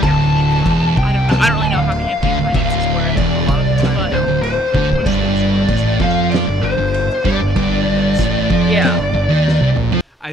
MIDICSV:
0, 0, Header, 1, 5, 480
1, 0, Start_track
1, 0, Key_signature, -1, "minor"
1, 0, Tempo, 627615
1, 24, Time_signature, 4, 2, 24, 8
1, 7655, End_track
2, 0, Start_track
2, 0, Title_t, "Lead electric guitar"
2, 0, Program_c, 0, 29
2, 22, Note_on_c, 0, 81, 105
2, 746, Note_off_c, 0, 81, 0
2, 749, Note_on_c, 0, 79, 109
2, 988, Note_off_c, 0, 79, 0
2, 991, Note_on_c, 0, 81, 97
2, 1210, Note_off_c, 0, 81, 0
2, 1236, Note_on_c, 0, 77, 105
2, 1950, Note_off_c, 0, 77, 0
2, 1959, Note_on_c, 0, 77, 104
2, 2303, Note_off_c, 0, 77, 0
2, 2303, Note_on_c, 0, 76, 104
2, 2416, Note_off_c, 0, 76, 0
2, 2420, Note_on_c, 0, 74, 95
2, 2870, Note_off_c, 0, 74, 0
2, 2905, Note_on_c, 0, 74, 91
2, 3151, Note_off_c, 0, 74, 0
2, 3152, Note_on_c, 0, 72, 85
2, 3376, Note_off_c, 0, 72, 0
2, 3385, Note_on_c, 0, 72, 80
2, 3862, Note_on_c, 0, 74, 91
2, 3878, Note_off_c, 0, 72, 0
2, 4552, Note_off_c, 0, 74, 0
2, 4604, Note_on_c, 0, 77, 98
2, 4823, Note_off_c, 0, 77, 0
2, 4826, Note_on_c, 0, 74, 81
2, 5059, Note_on_c, 0, 72, 85
2, 5072, Note_off_c, 0, 74, 0
2, 5539, Note_on_c, 0, 74, 80
2, 5556, Note_off_c, 0, 72, 0
2, 7433, Note_off_c, 0, 74, 0
2, 7655, End_track
3, 0, Start_track
3, 0, Title_t, "Distorted electric guitar"
3, 0, Program_c, 1, 30
3, 31, Note_on_c, 1, 38, 105
3, 499, Note_off_c, 1, 38, 0
3, 509, Note_on_c, 1, 40, 105
3, 738, Note_off_c, 1, 40, 0
3, 747, Note_on_c, 1, 48, 104
3, 1097, Note_off_c, 1, 48, 0
3, 1110, Note_on_c, 1, 38, 73
3, 1220, Note_off_c, 1, 38, 0
3, 1229, Note_on_c, 1, 38, 75
3, 1346, Note_off_c, 1, 38, 0
3, 1360, Note_on_c, 1, 38, 72
3, 1543, Note_off_c, 1, 38, 0
3, 1710, Note_on_c, 1, 50, 98
3, 1819, Note_off_c, 1, 50, 0
3, 1835, Note_on_c, 1, 38, 63
3, 1946, Note_off_c, 1, 38, 0
3, 1955, Note_on_c, 1, 38, 114
3, 2421, Note_off_c, 1, 38, 0
3, 2432, Note_on_c, 1, 40, 111
3, 2660, Note_off_c, 1, 40, 0
3, 2679, Note_on_c, 1, 48, 97
3, 3023, Note_off_c, 1, 48, 0
3, 3041, Note_on_c, 1, 38, 73
3, 3148, Note_off_c, 1, 38, 0
3, 3157, Note_on_c, 1, 38, 78
3, 3266, Note_off_c, 1, 38, 0
3, 3275, Note_on_c, 1, 38, 76
3, 3461, Note_off_c, 1, 38, 0
3, 3628, Note_on_c, 1, 50, 105
3, 3738, Note_off_c, 1, 50, 0
3, 3753, Note_on_c, 1, 38, 74
3, 3868, Note_off_c, 1, 38, 0
3, 3876, Note_on_c, 1, 43, 107
3, 4343, Note_off_c, 1, 43, 0
3, 4359, Note_on_c, 1, 45, 105
3, 4584, Note_off_c, 1, 45, 0
3, 4589, Note_on_c, 1, 53, 96
3, 4939, Note_off_c, 1, 53, 0
3, 4950, Note_on_c, 1, 43, 69
3, 5059, Note_off_c, 1, 43, 0
3, 5069, Note_on_c, 1, 43, 71
3, 5175, Note_off_c, 1, 43, 0
3, 5184, Note_on_c, 1, 43, 78
3, 5376, Note_off_c, 1, 43, 0
3, 5543, Note_on_c, 1, 55, 103
3, 5656, Note_off_c, 1, 55, 0
3, 5666, Note_on_c, 1, 43, 70
3, 5772, Note_off_c, 1, 43, 0
3, 5781, Note_on_c, 1, 43, 100
3, 6257, Note_off_c, 1, 43, 0
3, 6260, Note_on_c, 1, 45, 112
3, 6494, Note_on_c, 1, 53, 96
3, 6496, Note_off_c, 1, 45, 0
3, 6853, Note_off_c, 1, 53, 0
3, 6859, Note_on_c, 1, 43, 72
3, 6983, Note_off_c, 1, 43, 0
3, 6992, Note_on_c, 1, 43, 70
3, 7106, Note_on_c, 1, 51, 97
3, 7109, Note_off_c, 1, 43, 0
3, 7339, Note_off_c, 1, 51, 0
3, 7345, Note_on_c, 1, 48, 103
3, 7458, Note_off_c, 1, 48, 0
3, 7462, Note_on_c, 1, 46, 111
3, 7577, Note_off_c, 1, 46, 0
3, 7583, Note_on_c, 1, 53, 98
3, 7655, Note_off_c, 1, 53, 0
3, 7655, End_track
4, 0, Start_track
4, 0, Title_t, "Fingered electric bass"
4, 0, Program_c, 2, 33
4, 24, Note_on_c, 2, 26, 82
4, 473, Note_off_c, 2, 26, 0
4, 502, Note_on_c, 2, 28, 88
4, 726, Note_off_c, 2, 28, 0
4, 741, Note_on_c, 2, 36, 102
4, 1076, Note_off_c, 2, 36, 0
4, 1109, Note_on_c, 2, 26, 76
4, 1218, Note_off_c, 2, 26, 0
4, 1232, Note_on_c, 2, 26, 83
4, 1339, Note_off_c, 2, 26, 0
4, 1347, Note_on_c, 2, 26, 76
4, 1568, Note_off_c, 2, 26, 0
4, 1705, Note_on_c, 2, 38, 86
4, 1815, Note_off_c, 2, 38, 0
4, 1828, Note_on_c, 2, 26, 77
4, 1937, Note_off_c, 2, 26, 0
4, 1947, Note_on_c, 2, 26, 86
4, 2394, Note_off_c, 2, 26, 0
4, 2428, Note_on_c, 2, 28, 90
4, 2648, Note_off_c, 2, 28, 0
4, 2666, Note_on_c, 2, 36, 93
4, 2999, Note_off_c, 2, 36, 0
4, 3031, Note_on_c, 2, 26, 83
4, 3138, Note_off_c, 2, 26, 0
4, 3149, Note_on_c, 2, 26, 85
4, 3257, Note_off_c, 2, 26, 0
4, 3273, Note_on_c, 2, 26, 78
4, 3491, Note_off_c, 2, 26, 0
4, 3628, Note_on_c, 2, 38, 86
4, 3737, Note_off_c, 2, 38, 0
4, 3751, Note_on_c, 2, 26, 69
4, 3858, Note_off_c, 2, 26, 0
4, 3868, Note_on_c, 2, 31, 101
4, 4315, Note_off_c, 2, 31, 0
4, 4349, Note_on_c, 2, 33, 89
4, 4569, Note_off_c, 2, 33, 0
4, 4588, Note_on_c, 2, 41, 95
4, 4921, Note_off_c, 2, 41, 0
4, 4944, Note_on_c, 2, 31, 82
4, 5055, Note_off_c, 2, 31, 0
4, 5061, Note_on_c, 2, 31, 86
4, 5174, Note_off_c, 2, 31, 0
4, 5186, Note_on_c, 2, 31, 74
4, 5408, Note_off_c, 2, 31, 0
4, 5543, Note_on_c, 2, 43, 90
4, 5655, Note_off_c, 2, 43, 0
4, 5662, Note_on_c, 2, 31, 79
4, 5775, Note_off_c, 2, 31, 0
4, 5784, Note_on_c, 2, 31, 92
4, 6234, Note_off_c, 2, 31, 0
4, 6260, Note_on_c, 2, 33, 92
4, 6486, Note_off_c, 2, 33, 0
4, 6505, Note_on_c, 2, 41, 96
4, 6840, Note_off_c, 2, 41, 0
4, 6866, Note_on_c, 2, 31, 71
4, 6974, Note_off_c, 2, 31, 0
4, 6978, Note_on_c, 2, 31, 86
4, 7094, Note_off_c, 2, 31, 0
4, 7099, Note_on_c, 2, 39, 92
4, 7326, Note_off_c, 2, 39, 0
4, 7349, Note_on_c, 2, 36, 105
4, 7459, Note_off_c, 2, 36, 0
4, 7464, Note_on_c, 2, 34, 82
4, 7577, Note_off_c, 2, 34, 0
4, 7580, Note_on_c, 2, 41, 85
4, 7655, Note_off_c, 2, 41, 0
4, 7655, End_track
5, 0, Start_track
5, 0, Title_t, "Drums"
5, 22, Note_on_c, 9, 36, 119
5, 26, Note_on_c, 9, 49, 63
5, 99, Note_off_c, 9, 36, 0
5, 103, Note_off_c, 9, 49, 0
5, 503, Note_on_c, 9, 36, 103
5, 508, Note_on_c, 9, 49, 53
5, 579, Note_off_c, 9, 36, 0
5, 585, Note_off_c, 9, 49, 0
5, 743, Note_on_c, 9, 36, 100
5, 820, Note_off_c, 9, 36, 0
5, 985, Note_on_c, 9, 49, 59
5, 1006, Note_on_c, 9, 38, 110
5, 1062, Note_off_c, 9, 49, 0
5, 1082, Note_off_c, 9, 38, 0
5, 1466, Note_on_c, 9, 49, 48
5, 1543, Note_off_c, 9, 49, 0
5, 1705, Note_on_c, 9, 36, 95
5, 1781, Note_off_c, 9, 36, 0
5, 1946, Note_on_c, 9, 36, 115
5, 1948, Note_on_c, 9, 49, 60
5, 2023, Note_off_c, 9, 36, 0
5, 2025, Note_off_c, 9, 49, 0
5, 2427, Note_on_c, 9, 36, 107
5, 2431, Note_on_c, 9, 49, 62
5, 2503, Note_off_c, 9, 36, 0
5, 2507, Note_off_c, 9, 49, 0
5, 2667, Note_on_c, 9, 36, 109
5, 2743, Note_off_c, 9, 36, 0
5, 2909, Note_on_c, 9, 49, 62
5, 2930, Note_on_c, 9, 38, 112
5, 2985, Note_off_c, 9, 49, 0
5, 3006, Note_off_c, 9, 38, 0
5, 3390, Note_on_c, 9, 49, 52
5, 3467, Note_off_c, 9, 49, 0
5, 3629, Note_on_c, 9, 36, 97
5, 3705, Note_off_c, 9, 36, 0
5, 3870, Note_on_c, 9, 36, 126
5, 3874, Note_on_c, 9, 49, 68
5, 3946, Note_off_c, 9, 36, 0
5, 3950, Note_off_c, 9, 49, 0
5, 4349, Note_on_c, 9, 36, 97
5, 4350, Note_on_c, 9, 49, 54
5, 4425, Note_off_c, 9, 36, 0
5, 4426, Note_off_c, 9, 49, 0
5, 4588, Note_on_c, 9, 36, 109
5, 4665, Note_off_c, 9, 36, 0
5, 4831, Note_on_c, 9, 49, 54
5, 4851, Note_on_c, 9, 38, 127
5, 4907, Note_off_c, 9, 49, 0
5, 4928, Note_off_c, 9, 38, 0
5, 5309, Note_on_c, 9, 49, 53
5, 5386, Note_off_c, 9, 49, 0
5, 5546, Note_on_c, 9, 36, 105
5, 5566, Note_on_c, 9, 38, 29
5, 5622, Note_off_c, 9, 36, 0
5, 5643, Note_off_c, 9, 38, 0
5, 5781, Note_on_c, 9, 49, 60
5, 5784, Note_on_c, 9, 36, 118
5, 5857, Note_off_c, 9, 49, 0
5, 5860, Note_off_c, 9, 36, 0
5, 6260, Note_on_c, 9, 49, 58
5, 6263, Note_on_c, 9, 36, 105
5, 6337, Note_off_c, 9, 49, 0
5, 6340, Note_off_c, 9, 36, 0
5, 6503, Note_on_c, 9, 36, 100
5, 6580, Note_off_c, 9, 36, 0
5, 6745, Note_on_c, 9, 49, 64
5, 6766, Note_on_c, 9, 38, 113
5, 6821, Note_off_c, 9, 49, 0
5, 6842, Note_off_c, 9, 38, 0
5, 7250, Note_on_c, 9, 38, 59
5, 7327, Note_off_c, 9, 38, 0
5, 7467, Note_on_c, 9, 45, 78
5, 7544, Note_off_c, 9, 45, 0
5, 7587, Note_on_c, 9, 43, 82
5, 7655, Note_off_c, 9, 43, 0
5, 7655, End_track
0, 0, End_of_file